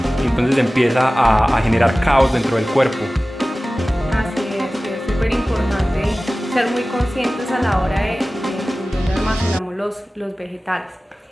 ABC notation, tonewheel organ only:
X:1
M:4/4
L:1/16
Q:"Swing 16ths" 1/4=125
K:Fm
V:1 name="Tonewheel organ"
F, E, B, F, z2 C z4 z E z B, z | F, E, B, F, z2 C z4 z E z B, z | F, E, B, F, z2 C z4 z E z B, z | F, E, B, F, z2 C z4 z E z B, z |
F, E, B, F, z2 C z4 z E z B, z |]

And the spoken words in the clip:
y entonces empieza a, generar caos dentro del cuerpo. Así es, y es súper importante ser muy conscientes a la hora de, de en dónde almacenamos los, los vegetales.